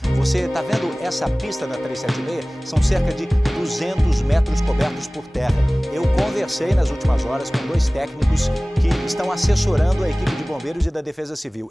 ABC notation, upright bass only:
X:1
M:4/4
L:1/16
Q:"Swing 16ths" 1/4=88
K:Fm
V:1 name="Upright bass" clef=bass
C,,2 z4 z B,,, z8 | F,,,2 z4 z A,,,4- A,,, z3 D,, | C,,2 z4 z B,,, z8 | F,,,2 z4 z A,,,4- A,,, z3 D,, |]